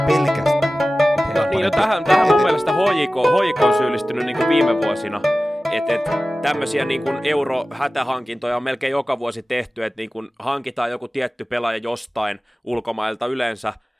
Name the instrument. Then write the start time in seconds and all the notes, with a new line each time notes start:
lute
Already playing: C#3 A3 C#4
0.10 F#4
0.28 E4
0.46 D4
0.62 E4
0.80 C#4
0.99 D4
1.18 E4
1.36 C#4
1.73 E4
2.06 B2 F#3 D4
2.10 F#4
2.30 G#4
2.49 A4
2.68 G#4
2.86 F#4
3.24 B4
3.56 B2 A3 D#4
3.62 G#4
4.20 F#4
4.34 E3 A3 B3
4.40 E4
4.61 D4
4.82 C#4
5.24 D4
5.65 E4
5.89 D4
6.06 E3 G#3
6.10 D4 E4
6.54 A2
6.80 E3
7.06 C#4